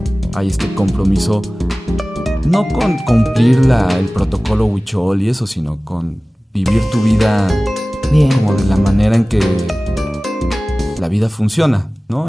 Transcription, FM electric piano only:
X:1
M:4/4
L:1/16
Q:"Swing 16ths" 1/4=109
K:Fdor
V:1 name="FM electric piano"
[F,A,EG]3 z [F,G,A,EF]3 z [F,A,EA]4 z [F,A,EG]2 [F,A,EG] | z2 [F,DEG]4- [F,DEG] z [F,DEG]2 [F,DEG]4- [F,DEG] z | z16 | z2 [B,CEGc]4 [A,CEGc]6 z [A,CEGc]2 [A,CEGc] |
z4 [A,EFGc] [A,EFGc]2 [A,EFGc] z2 [A,CDFBc]4 z [A,CD] |]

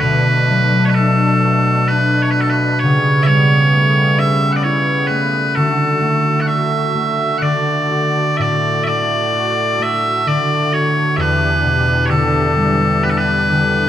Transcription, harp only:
X:1
M:3/4
L:1/8
Q:1/4=65
K:D
V:1 name="Harp"
B,, F, D F D F | C, G, A, C E A, | D, A, F A, D, F | A,, A, F A, D, F |
E,, B,, D, G, B, D, |]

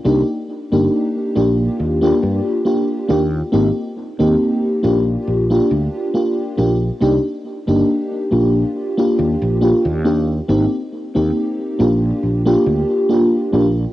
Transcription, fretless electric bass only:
X:1
M:4/4
L:1/16
Q:"Swing 16ths" 1/4=69
K:Gphr
V:1 name="Fretless electric bass" clef=bass
C,, z2 G,,, z2 B,,, z E,, z G,, z3 E,, z | A,,, z2 E,, z2 B,,, z B,,, z D,, z3 B,,, z | C,, z2 G,,, z2 B,,, z3 E,, B,,, z E,,3 | A,,, z2 E,, z2 B,,, z B,,, z D,, z3 B,,, z |]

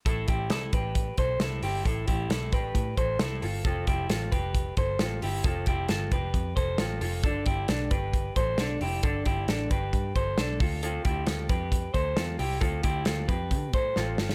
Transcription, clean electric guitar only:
X:1
M:4/4
L:1/8
Q:1/4=134
K:Am
V:1 name="Clean electric guitar"
[EA] [EG] [EA] [GB]2 [Ac] [EA] [EG] | [EA] [EG] [EA] [GB]2 [Ac] [EA] [FA] | [FA] [EG] [FA] [GB]2 [Ac] [FA] [EG] | [FA] [EG] [FA] [GB]2 [Ac] [FA] [FA] |
[DA] [EG] [DA] [GB]2 [Ac] [DA] [EG] | [DA] [EG] [DA] [GB]2 [Ac] [DA] [FA] | [FA] [EG] [FA] [GB]2 [Ac] [FA] [EG] | [FA] [EG] [FA] [GB]2 [Ac] [FA] [FA] |]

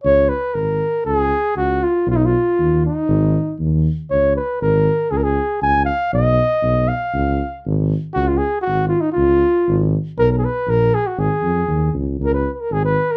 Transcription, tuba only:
X:1
M:2/4
L:1/8
Q:1/4=119
K:Dbmix
V:1 name="Tuba" clef=bass
D,,2 A,,,2 | D,,2 D,,2 | C,,2 E,,2 | A,,,2 E,,2 |
D,,2 A,,,2 | D,,2 D,,2 | C,,2 C,,2 | D,,2 A,,,2 |
D,,2 A,,,2 | D,,2 A,,,2 | C,,2 B,,,2 | A,,, F,, E,, D,, |
D,,2 A,,,2 |]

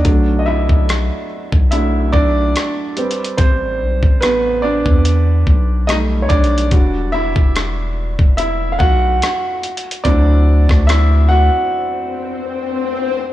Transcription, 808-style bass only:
X:1
M:4/4
L:1/16
Q:"Swing 16ths" 1/4=72
K:Bphr
V:1 name="808-style bass" clef=bass
B,,,3 B,,,2 z2 B,,,3 B,,,2 z4 | A,,,2 B,,, A,,,4 E,,3 B,,,4 B,,,2 | E,,,3 E,,,4 E,,,3 B,,,2 z4 | D,,3 D,,4 z8 z |]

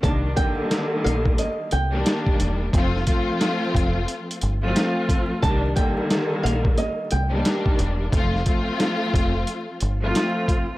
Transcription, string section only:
X:1
M:4/4
L:1/16
Q:"Swing 16ths" 1/4=89
K:Cdor
V:1 name="String section"
[E,G,B,D]2 [D,E,G,B,]8 z [E,G,B,D]4- [E,G,B,D] | [F,A,CF]2 [F,A,CF]8 z [F,A,CF]4- [F,A,CF] | [E,G,B,D]2 [D,E,G,B,]8 z [E,G,B,D]4- [E,G,B,D] | [F,A,CF]2 [F,A,CF]8 z [F,A,CF]4- [F,A,CF] |]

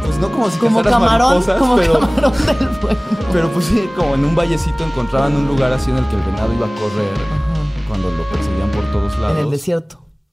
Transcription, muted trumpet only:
X:1
M:4/4
L:1/16
Q:1/4=76
K:Bbm
V:1 name="Muted trumpet"
d3 c3 B4- B z e4 | d3 c3 B6 A4 | c3 d4 z d4 e4 |]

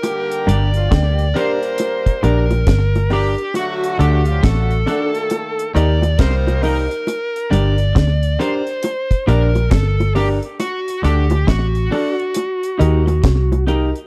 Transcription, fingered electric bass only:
X:1
M:4/4
L:1/16
Q:"Swing 16ths" 1/4=68
K:Gm
V:1 name="Fingered electric bass" clef=bass
z2 G,,,2 D,,2 z4 B,,,2 G,,,3 z | z2 D,,2 A,,,2 z4 E,,2 C,,3 z | z2 G,,,2 D,,2 z4 B,,,2 G,,,3 z | z2 D,,2 A,,,2 z4 E,,2 C,,3 z |]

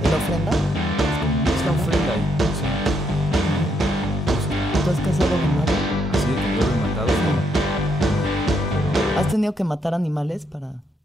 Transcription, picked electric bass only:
X:1
M:4/4
L:1/8
Q:1/4=128
K:Gmix
V:1 name="Picked electric bass" clef=bass
G,,, G,,, G,,, E,, D,, D,, F,,, D,, | G,,, G,,, G,,, G,,, G,,, G,,, F,,2 | G,,, G,,, G,,, G,,, G,,, G,,, F,,, D,, | G,,, G,,, G,,, G,,, G,,, G,,, F,,2 |
G,,, G,,, G,,, G,,, G,,, G,,, C,, F,,, |]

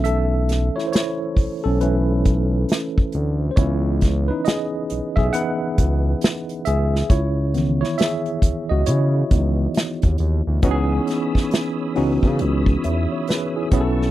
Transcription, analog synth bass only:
X:1
M:4/4
L:1/16
Q:"Swing 16ths" 1/4=68
K:C#m
V:1 name="Analog synth bass" clef=bass
B,,,4 z2 B,,, B,,,4- B,,, z2 =D,,2 | C,,4 z2 B,,, B,,, z2 C,,2 z2 C,,2 | C,,4 z2 C,, C,, C,2 C,,2 z D,, D,, =D,, | C,,2 z4 C,, C, C,,2 E,, z3 B,,,2 |]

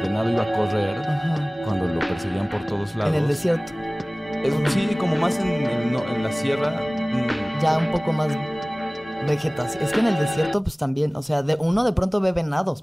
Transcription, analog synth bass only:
X:1
M:4/4
L:1/16
Q:1/4=91
K:Edor
V:1 name="Analog synth bass" clef=bass
E,,,4 E,,,6 B,,,6 | A,,,4 A,,,8 z2 A,,,2- | A,,,4 A,,,6 E,,,2 D,, z G,,, A,,, | E,,,4 E,,,8 z2 E,,,2 |]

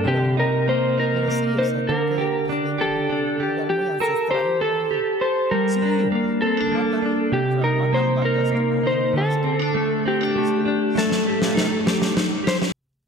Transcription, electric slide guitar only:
X:1
M:6/8
L:1/8
Q:3/8=66
K:Gm
V:1 name="Electric slide guitar"
G B c B2 c | B2 z A3 | G B c A2 c | B2 z A3 |
G B c B2 c | A3 G3 | A4 z c |]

